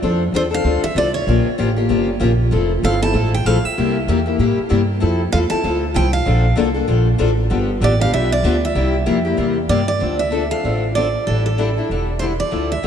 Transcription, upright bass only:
0.02 F2
0.32 E2
0.64 D2
0.83 muted upright bass stroke
0.95 C2
1.27 A#1
1.58 A1
1.89 G1
2.20 A#1
2.52 F1
2.82 G1
3.14 A1
3.44 A#1
3.63 muted upright bass stroke
3.78 C2
4.07 E2
4.38 A2
4.58 muted upright bass stroke
4.71 G2
5.02 F2
5.33 E2
5.51 muted upright bass stroke
5.63 D2
5.95 C2
6.26 A#1
6.58 C2
6.88 A#1
7.19 A1
7.50 G1
7.80 A1
8.12 B1
8.43 D2
8.75 C2
9.06 F2
9.37 E2
9.68 G2
10.01 D2
10.63 A1
11.27 A1
11.89 E1
12.52 D2
12.83 D2

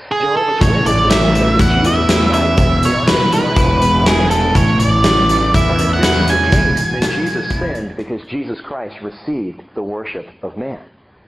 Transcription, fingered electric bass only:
0.61 A1
0.85 A1
1.60 E2
2.58 E1
3.56 E1
4.55 A1
4.79 A1
5.54 E2
6.52 E1
7.50 E1

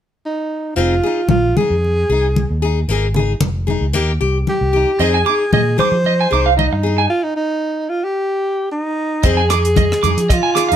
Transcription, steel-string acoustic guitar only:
0.76 C4 D#4 G#4
1.03 D#4 G#4
1.57 D#4 G#4
2.10 D#4 G#4
2.62 D#4 G#4
2.89 A#3 D#4 G#4
3.16 D#4 G#4
3.67 D#4 G#4
3.93 A#3 D#4 G4
4.21 G4
4.73 D#4 G4
4.99 C4 D#4 G#4
5.26 D#4 G#4
5.78 D#4 G#4
6.31 D#4 G#4
6.83 D#4 G#4
9.24 C4 D#4 G#4
9.50 D#4 G#4
10.04 D#4 G#4
10.55 D#4 G#4

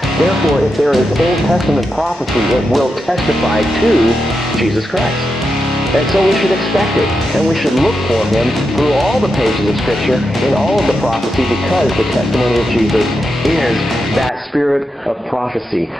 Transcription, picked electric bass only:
0.04 C#1
0.48 C#1
0.94 C#1
1.15 E1
1.38 C#1
1.60 C#1
2.28 C#1
2.51 C#1
3.18 D#1
4.30 E1
4.52 C#1
4.97 E1
5.42 C#1
5.87 E1
6.09 C#1
6.32 A1
6.76 C#1
6.99 D#1
7.21 C#1
7.32 C#1
7.54 muted picked electric bass stroke
7.77 F#1
8.21 C#1
8.34 C#1
8.55 C#1
8.66 C#1
8.78 B1
9.12 C#1
9.22 C#1
9.34 C#1
9.56 C#1
9.67 C#1
9.79 E1
10.01 C#1
10.12 C#1
10.34 C#1
10.45 C#1
10.57 C#1
10.69 C#1
10.78 C#1
10.90 C#1
11.13 muted picked electric bass stroke
11.33 F#1
11.78 C#1
11.90 C#1
12.11 C#1
12.23 C#1
12.34 B1
12.67 C#1
12.79 C#1
12.89 C#1
13.12 C#1
13.45 C#1
13.56 D#1
13.67 C#1
13.89 D#1
14.00 C#1
14.11 B1

